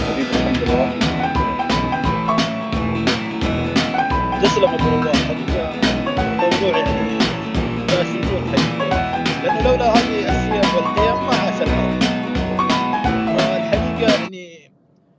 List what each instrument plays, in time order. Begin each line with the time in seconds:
Already playing: clean electric guitar E2 B2, upright piano E5
0.00 upright bass G#1, steel-string acoustic guitar E3 G#3 B3 E4
0.20 clean electric guitar E2 B2, steel-string acoustic guitar E3 G#3 B3 E4, muted upright bass stroke, ride
0.32 upright bass B1, clean electric guitar E2 C#3, steel-string acoustic guitar E2 B2 E3 G#3 B3 E4, snare
0.54 clean electric guitar E2 C#3, steel-string acoustic guitar G#3 B3 E4, muted upright bass stroke, floor tom
0.59 steel-string acoustic guitar E3
0.66 clean electric guitar E2 B2, upright bass E2, steel-string acoustic guitar E2 B2 E3 G#3 B3 E4, kick, open hi-hat
0.88 clean electric guitar E2 B2, steel-string acoustic guitar E3 G#3 B3 E4, muted upright bass stroke
1.00 upright bass D2, clean electric guitar E2 C#3, steel-string acoustic guitar E2 B2 E3 G#3 B3 E4, snare
1.20 clean electric guitar E2 C#3, steel-string acoustic guitar E4, upright piano F#5 G5
1.24 steel-string acoustic guitar E3 G#3 B3
1.34 upright bass C#2, clean electric guitar E2 B2, steel-string acoustic guitar E3 G#3, upright piano B5, kick, open hi-hat
1.39 steel-string acoustic guitar B3 E4
1.56 clean electric guitar E2 B2, steel-string acoustic guitar B3 E4, upright piano G5, muted upright bass stroke
1.61 steel-string acoustic guitar E3 G#3
1.69 upright bass B1, clean electric guitar E2 C#3, steel-string acoustic guitar E2 B2 E3 G#3, upright piano B5, snare
1.73 steel-string acoustic guitar B3 E4
1.91 clean electric guitar E2 C#3, steel-string acoustic guitar B3 E4, upright piano G5
1.95 steel-string acoustic guitar E3 G#3
2.03 upright bass A1, clean electric guitar A2 E3, steel-string acoustic guitar A2 E3 A3 C#4 E4, upright piano B5, kick, open hi-hat
2.25 clean electric guitar A2 E3, steel-string acoustic guitar C#4 E4, upright piano E5 C#6
2.29 steel-string acoustic guitar A3
2.38 clean electric guitar A2 F#3, steel-string acoustic guitar A2 E3 A3 C#4 E4, snare
2.60 clean electric guitar A2 F#3, steel-string acoustic guitar A3 C#4 E4, muted upright bass stroke
2.73 upright bass E1, clean electric guitar A2 E3, steel-string acoustic guitar E3 A3 C#4 E4, kick, open hi-hat
2.95 clean electric guitar A2 E3, steel-string acoustic guitar A3 C#4 E4
3.07 steel-string acoustic guitar A2 E3 A3 C#4 E4, clean electric guitar A2 F#3, snare, open hi-hat
3.29 clean electric guitar A2 F#3, steel-string acoustic guitar A3 C#4 E4, muted upright bass stroke
3.41 upright bass E1, steel-string acoustic guitar E2 B2 E3 G#3 B3 E4, clean electric guitar E2 B2, kick, open hi-hat
3.64 clean electric guitar E2 B2, steel-string acoustic guitar E3 G#3 B3 E4
3.76 steel-string acoustic guitar E2 B2 E3 G#3 B3 E4, clean electric guitar E2 C#3, snare
3.94 upright piano F#5
3.98 clean electric guitar E2 C#3, steel-string acoustic guitar E3 G#3 B3 E4, upright piano G5, muted upright bass stroke
4.10 upright bass B1, clean electric guitar E2 B2, steel-string acoustic guitar E3 G#3 B3 E4, upright piano B5, kick, open hi-hat
4.32 clean electric guitar E2, steel-string acoustic guitar G#3 B3 E4, upright piano G5
4.36 steel-string acoustic guitar E3
4.44 steel-string acoustic guitar E2 B2 E3 G#3 B3 E4, clean electric guitar E2 C#3, upright piano B5, snare
4.67 clean electric guitar E2 C#3, steel-string acoustic guitar E3 G#3 B3 E4, upright piano G5, muted upright bass stroke
4.79 upright bass E1, clean electric guitar E2 B2, steel-string acoustic guitar E2 B2 E3 G#3 B3 E4, upright piano B5, kick, open hi-hat
5.02 clean electric guitar E2 B2, steel-string acoustic guitar E3 G#3 B3 E4, upright piano E6, muted upright bass stroke
5.13 upright bass D2, clean electric guitar E2 C#3, steel-string acoustic guitar E2 B2 E3 G#3 B3 E4, snare
5.36 clean electric guitar E2 C#3, steel-string acoustic guitar E3 G#3 B3 E4
5.47 upright bass C#2, clean electric guitar E2 B2, steel-string acoustic guitar E3 G#3 B3, kick, open hi-hat
5.52 steel-string acoustic guitar E4
5.70 clean electric guitar E2 B2, steel-string acoustic guitar G#3 B3 E4
5.75 steel-string acoustic guitar E3
5.82 upright bass B1, clean electric guitar E2 C#3, steel-string acoustic guitar E2 B2 E3 G#3 B3 E4, snare, open hi-hat
6.04 clean electric guitar E2 C#3, steel-string acoustic guitar G#3 B3 E4, upright piano C#5, muted upright bass stroke
6.09 steel-string acoustic guitar E3
6.16 upright bass A1, clean electric guitar A2 E3, steel-string acoustic guitar A2 E3 A3 C#4 E4, upright piano F#5, kick, open hi-hat
6.39 clean electric guitar A2 E3, steel-string acoustic guitar A3 C#4 E4, upright piano A5, muted upright bass stroke
6.51 upright bass F#1, clean electric guitar A2 F#3, steel-string acoustic guitar A2 E3 A3 C#4 E4, snare, open hi-hat
6.73 clean electric guitar A2 F#3, steel-string acoustic guitar A3 C#4 E4, upright piano C#5 A5
6.85 upright bass G#1, clean electric guitar A2 E3, steel-string acoustic guitar E3 A3 C#4, kick, open hi-hat
6.90 steel-string acoustic guitar E4
7.09 clean electric guitar A2 E3, steel-string acoustic guitar A3 C#4 E4, muted upright bass stroke
7.20 upright bass A1, clean electric guitar A2 F#3, steel-string acoustic guitar A2 E3 A3 C#4, snare
7.24 steel-string acoustic guitar E4
7.43 clean electric guitar A2 F#3, steel-string acoustic guitar A3 C#4 E4, muted upright bass stroke
7.54 upright bass A#1, steel-string acoustic guitar A#2 E3 G3 C#4 E4, clean electric guitar A#2 F3, kick, open hi-hat
7.76 clean electric guitar A#2 F3, steel-string acoustic guitar G3 C#4 E4
7.88 steel-string acoustic guitar A#2 E3 G3 C#4 E4, clean electric guitar A#2 G3, snare
8.11 clean electric guitar A#2 G3, steel-string acoustic guitar G3 C#4 E4, muted upright bass stroke
8.23 upright bass E1, clean electric guitar A#2 F3, steel-string acoustic guitar E3 G3 C#4 E4, kick, open hi-hat
8.46 clean electric guitar A#2 F3, steel-string acoustic guitar C#4 E4
8.50 steel-string acoustic guitar G3
8.57 clean electric guitar A#2 G3, steel-string acoustic guitar A#2 E3 G3 C#4 E4, snare
8.80 clean electric guitar A#2 G3, steel-string acoustic guitar G3 C#4 E4, upright piano C#5, muted upright bass stroke
8.91 upright bass E2, steel-string acoustic guitar E2 B2 E3 G#3 B3 E4, clean electric guitar E2 B2, upright piano F#5, kick, open hi-hat
9.13 clean electric guitar E2 B2, steel-string acoustic guitar G#3 B3 E4, upright piano G5
9.17 steel-string acoustic guitar E3
9.26 steel-string acoustic guitar E2 B2 E3 G#3 B3 E4, clean electric guitar E2 C#3, snare, open hi-hat
9.48 clean electric guitar E2 C#3, steel-string acoustic guitar G#3 B3 E4, upright piano G#5, muted upright bass stroke
9.52 steel-string acoustic guitar E3
9.60 upright bass B1, clean electric guitar E2 B2, steel-string acoustic guitar E3 G#3 B3, kick, open hi-hat
9.65 steel-string acoustic guitar E4
9.82 clean electric guitar E2 B2, steel-string acoustic guitar G#3 B3 E4
9.87 steel-string acoustic guitar E3
9.95 clean electric guitar E2 C#3, steel-string acoustic guitar E2 B2 E3 G#3 B3, snare
9.99 steel-string acoustic guitar E4
10.16 clean electric guitar E2 C#3, steel-string acoustic guitar B3 E4, muted upright bass stroke
10.21 steel-string acoustic guitar E3 G#3, upright piano F5
10.28 upright bass B1, clean electric guitar B2 F#3, steel-string acoustic guitar B2 F#3 B3 D#4 F#4, upright piano F#5, kick, open hi-hat
10.51 clean electric guitar B2 F#3, steel-string acoustic guitar D#4 F#4, upright piano G#5
10.55 steel-string acoustic guitar B3
10.63 steel-string acoustic guitar B2 F#3 B3 D#4 F#4, clean electric guitar B2 G#3, upright piano B5, snare
10.85 clean electric guitar B2 G#3, steel-string acoustic guitar B3 D#4 F#4, upright piano C#6, muted upright bass stroke
10.97 upright bass F#1, clean electric guitar B2 F#3, steel-string acoustic guitar F#3 B3 D#4, upright piano D#5 B5, kick, open hi-hat
11.01 steel-string acoustic guitar F#4
11.20 clean electric guitar B2 F#3, steel-string acoustic guitar D#4 F#4
11.25 steel-string acoustic guitar B3
11.32 clean electric guitar B2 G#3, steel-string acoustic guitar B2 F#3 B3 D#4 F#4, snare, open hi-hat
11.54 clean electric guitar B2 G#3, steel-string acoustic guitar B3 D#4 F#4, muted upright bass stroke
11.66 upright bass B1, clean electric guitar B2 F#3, steel-string acoustic guitar B2 F#3 B3 D#4 F#4, kick, open hi-hat
11.89 clean electric guitar B2 F#3, steel-string acoustic guitar D#4 F#4
11.93 steel-string acoustic guitar B3
12.01 steel-string acoustic guitar B2 F#3 B3 D#4 F#4, clean electric guitar B2 G#3, snare
12.23 clean electric guitar B2 G#3, steel-string acoustic guitar B3 D#4 F#4, muted upright bass stroke
12.35 upright bass F#1, clean electric guitar B2 F#3, steel-string acoustic guitar F#3 B3 D#4 F#4, kick, open hi-hat
12.57 clean electric guitar B2 F#3, steel-string acoustic guitar B3 D#4 F#4, upright piano C#6
12.69 steel-string acoustic guitar B2 F#3 B3 D#4 F#4, clean electric guitar B2 G#3, upright piano B5, snare
12.92 clean electric guitar B2 G#3, steel-string acoustic guitar B3 D#4 F#4, upright piano G#5, muted upright bass stroke
13.04 upright bass A1, steel-string acoustic guitar A2 E3 A3 C#4 E4, clean electric guitar A2 E3, upright piano F#5, kick, open hi-hat
13.27 clean electric guitar A2 E3, steel-string acoustic guitar A3 C#4 E4, upright piano E5
13.34 upright piano D#5, snare
13.39 clean electric guitar A2 F#3, steel-string acoustic guitar A2 E3 A3 C#4 E4, upright piano E5
13.61 clean electric guitar A2 F#3, steel-string acoustic guitar A3 C#4 E4, muted upright bass stroke
13.73 upright bass E2, clean electric guitar A2 E3, steel-string acoustic guitar E3 A3 C#4 E4, kick, open hi-hat
13.96 clean electric guitar A2 E3, steel-string acoustic guitar A3 C#4 E4
14.08 steel-string acoustic guitar A2 E3 A3 C#4 E4, clean electric guitar A2 F#3, snare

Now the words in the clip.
حبيب محمد الوافي كلمة ختامية. تسلم أبو نواف. حقيقة الموضوع يعني ذا شجون حقيقة. لأنه لولا هذه الشيم والقيم ما عاش العرب. والحقيقة يعني